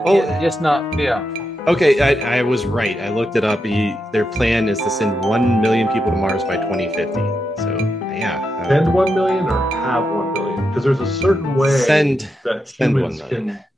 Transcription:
0.00 0.46 A2 medium
0.00 0.46 F#5 medium
0.07 0.25 F#3 medium
0.07 0.25 F#4 medium
0.07 0.25 A4 medium
0.07 claves medium
0.28 0.36 F#2 medium
0.28 0.64 D#3 medium
0.28 0.64 D#4 medium
0.28 0.64 D#5 medium
0.71 1.06 D#3 medium
0.71 1.06 D#4 medium
0.71 1.07 D#5 medium
0.92 1.00 E2 medium
0.92 claves medium
1.15 1.50 E3 medium
1.15 1.50 E4 medium
1.15 1.50 E5 medium
1.36 claves medium
1.58 1.93 G#3 medium
1.58 1.93 G#4 medium
1.58 1.93 B4 medium
1.99 2.07 B1 medium
1.99 2.18 E3 medium
1.99 2.18 E4 medium
1.99 2.18 E5 medium
2.21 2.39 G#3 medium
2.21 2.39 G#4 medium
2.21 2.39 B4 medium
2.21 claves medium
2.43 2.78 G#3 medium
2.43 2.79 G#4 medium
2.43 2.79 B4 medium
2.64 2.72 G1 medium
2.86 3.04 F3 medium
2.86 3.04 F4 medium
2.86 3.04 F5 medium
2.86 claves medium
3.07 3.42 F3 medium
3.07 3.43 F4 medium
3.07 3.43 F5 medium
3.50 3.68 B3 medium
3.50 3.68 B4 medium
3.50 3.68 D5 medium
3.50 claves medium
3.71 3.80 G2 medium
3.71 4.07 F3 medium
3.71 4.07 F4 medium
3.71 4.07 F5 medium
4.15 4.50 F3 medium
4.15 4.50 F4 medium
4.15 4.51 F5 medium
4.36 4.44 C2 medium
4.36 claves medium
4.58 4.75 E3 medium
4.58 4.75 E4 medium
4.58 4.76 E5 medium
4.79 5.19 C3 medium
4.79 5.23 A5 loud
4.79 claves medium
5.01 5.36 E4 medium
5.01 5.36 E5 medium
5.01 5.36 E6 medium
5.23 5.62 C3 medium
5.23 5.64 G5 loud
5.43 5.51 G2 loud
5.43 5.79 G3 medium
5.43 5.79 G4 medium
5.43 5.79 G5 medium
5.65 6.41 C3 medium
5.65 6.48 G5 loud
5.65 claves medium
5.86 6.21 E4 medium
5.86 6.22 E5 medium
5.86 6.22 E6 medium
6.07 6.15 E2 medium
6.29 6.47 B3 medium
6.29 6.47 B4 medium
6.29 6.47 B5 medium
6.29 claves medium
6.45 6.50 G2 medium
6.45 6.51 E5 medium
6.51 6.71 G#2 medium
6.51 6.86 E3 medium
6.51 6.86 E4 medium
6.51 6.86 E5 medium
6.51 6.71 F5 medium
6.73 7.54 F2 medium
6.73 7.54 D5 medium
6.94 7.11 G#3 medium
6.94 7.11 G#4 medium
6.94 7.11 G#5 medium
6.94 claves medium
7.15 7.23 G#2 medium
7.15 7.50 B3 medium
7.15 7.50 B4 medium
7.15 7.50 B5 medium
7.57 7.65 G#2 medium
7.57 7.93 E3 medium
7.57 7.93 E4 medium
7.57 7.93 E5 medium
7.79 7.87 A2 loud
7.79 claves medium
8.01 8.36 G3 medium
8.01 8.36 G4 medium
8.01 8.36 G5 medium
8.21 8.62 C3 medium
8.21 8.66 A5 medium
8.21 claves medium
8.43 8.78 E4 medium
8.43 8.78 E5 medium
8.43 8.78 E6 medium
8.64 9.05 B2 medium
8.64 9.04 G5 medium
8.86 8.94 E2 medium
8.86 9.21 G3 medium
8.86 9.21 G4 medium
8.86 9.22 G5 medium
9.07 9.27 B2 medium
9.07 9.30 G5 medium
9.07 claves medium
9.28 9.49 C3 medium
9.28 9.64 E4 medium
9.28 9.64 E5 medium
9.28 9.51 A5 medium
9.28 9.64 E6 medium
9.50 9.58 C2 loud
9.50 9.70 E3 medium
9.50 9.73 B5 loud
9.71 10.54 E3 medium
9.71 9.89 A#3 medium
9.71 9.90 A#4 medium
9.71 9.90 A#5 medium
9.71 10.54 A#5 medium
9.71 claves medium
9.93 10.28 E3 medium
9.93 10.28 E4 medium
9.93 10.29 E5 medium
10.36 10.54 G3 medium
10.36 10.54 G4 medium
10.36 10.54 G5 medium
10.36 claves medium
10.57 10.65 G2 medium
10.57 10.93 A#3 medium
10.57 10.93 A#4 medium
10.57 10.93 A#5 medium
11.00 11.08 G2 medium
11.00 11.36 E3 medium
11.00 11.36 E4 medium
11.00 11.36 E5 medium
11.21 11.29 F2 medium
11.21 claves medium
11.44 11.79 A3 medium
11.44 11.79 A4 medium
11.44 11.79 A5 medium
11.65 claves medium

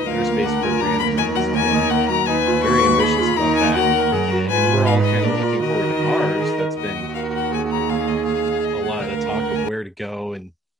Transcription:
0.06 1.19 D2 medium
0.06 0.29 F3 medium
0.06 2.24 A#4 medium
0.06 0.45 F5 loud
0.28 0.46 A#3 medium
0.43 0.65 D4 medium
0.43 0.64 F#5 loud
0.63 0.83 F4 medium
0.63 0.82 G#5 loud
0.81 1.02 D4 medium
0.81 0.99 A#5 loud
0.99 1.17 A#3 medium
0.99 1.07 B5 loud
1.17 2.26 D#2 medium
1.17 1.37 D#3 medium
1.17 1.25 G#5 loud
1.35 1.55 F#3 medium
1.35 1.43 F#5 medium
1.54 1.74 A#3 medium
1.54 1.91 G#5 loud
1.73 1.92 D#4 medium
1.90 2.11 A#3 medium
1.90 2.08 F#5 loud
2.08 2.27 F#3 medium
2.08 2.28 A#5 loud
2.26 3.34 D#2 medium
2.26 2.35 D#4 medium
2.26 3.04 B4 medium
2.26 2.63 G#5 loud
2.46 2.54 F4 medium
2.63 3.03 F#4 medium
2.63 3.01 C#6 loud
3.00 3.22 G#4 medium
3.00 3.37 G#4 medium
3.00 3.38 B5 loud
3.20 3.39 F4 medium
3.37 4.13 D#2 medium
3.37 3.76 D#4 medium
3.37 3.74 A#4 medium
3.37 3.55 A#5 loud
3.55 3.74 G#5 loud
3.74 3.94 F#4 medium
3.74 4.12 A#4 medium
3.74 4.29 F#5 loud
3.95 4.13 A#4 medium
4.12 4.51 F#2 medium
4.12 4.30 G#4 medium
4.12 4.48 A#4 medium
4.31 4.39 F#4 medium
4.49 5.26 G#2 medium
4.49 4.88 F4 medium
4.49 4.86 B4 medium
4.49 4.84 G#5 loud
4.86 5.25 D#4 medium
4.86 5.25 B4 medium
4.86 4.94 F5 loud
5.04 5.26 D#5 medium
5.23 5.62 A#2 medium
5.23 5.43 D4 medium
5.23 5.62 A#4 medium
5.23 5.61 D5 medium
5.42 5.63 F4 medium
5.62 6.57 D#3 medium
5.62 5.97 F#4 medium
5.62 6.57 A#4 medium
5.62 6.56 D#5 medium
6.01 6.37 F#4 medium
6.40 6.48 G#4 medium
6.59 6.67 A#4 medium
6.78 8.97 D#2 medium
6.78 7.86 F#4 medium
6.78 7.13 D#5 medium
7.15 7.54 A#4 medium
7.15 7.22 F5 medium
7.35 7.53 F#5 medium
7.52 9.00 G#4 medium
7.52 7.61 G#5 medium
7.71 7.91 A#5 medium
7.90 8.97 G#4 medium
7.90 8.09 F5 medium
8.08 8.25 D#5 medium
8.26 8.66 F5 medium
8.65 8.82 D#5 medium
8.82 9.02 F#5 medium
9.00 9.69 D2 medium
9.00 9.69 A#4 medium
9.00 9.39 F5 medium
9.38 9.57 F#5 medium
9.55 9.69 G#5 medium

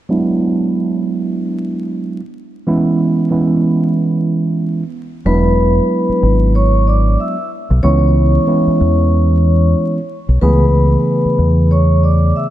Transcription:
0.09 2.19 F#3 medium
0.09 2.19 G#3 medium
0.09 2.20 B3 medium
0.09 2.20 D4 medium
0.09 2.20 E4 loud
2.67 3.27 E3 medium
2.67 3.28 G#3 medium
2.67 3.28 B3 medium
2.67 3.28 C#4 medium
2.67 3.28 E4 loud
3.31 4.82 E3 medium
3.31 4.82 G#3 medium
3.31 4.82 B3 medium
3.31 4.82 C#4 medium
3.31 4.83 E4 medium
5.25 5.79 E1 loud
5.25 7.35 F#3 loud
5.25 7.36 G#3 medium
5.25 7.36 B3 medium
5.25 7.36 D4 medium
5.25 7.36 E4 loud
5.25 6.51 B4 loud
5.25 6.51 B5 medium
6.09 muted fingered electric bass stroke soft
6.23 7.15 G#1 medium
6.55 6.84 C#5 medium
6.55 6.85 C#6 medium
6.87 7.16 D5 medium
6.87 7.17 D6 medium
7.20 7.49 E5 medium
7.20 7.49 E6 medium
7.71 7.82 B1 medium
7.83 8.37 C#2 loud
7.83 8.44 E3 medium
7.83 8.44 G#3 medium
7.83 8.44 B3 medium
7.83 8.44 C#4 medium
7.83 8.44 E4 loud
7.83 9.91 C#5 loud
7.83 9.92 C#6 medium
8.47 9.98 E3 medium
8.47 9.98 G#3 medium
8.47 9.98 B3 medium
8.47 9.98 C#4 medium
8.47 9.99 E4 loud
8.67 muted fingered electric bass stroke soft
8.81 9.74 E2 medium
10.29 10.40 B1 medium
10.42 10.95 C#2 loud
10.42 12.50 C#3 medium
10.42 12.50 E3 medium
10.42 12.50 A3 medium
10.42 12.50 B3 medium
10.42 12.50 G#4 loud
10.42 11.67 B4 loud
10.42 11.67 B5 medium
11.25 muted fingered electric bass stroke soft
11.39 12.31 E2 medium
11.71 12.00 C#5 medium
11.71 12.01 C#6 medium
12.04 12.32 D5 medium
12.04 12.33 D6 medium
12.36 12.50 E5 medium
12.36 12.50 E6 soft

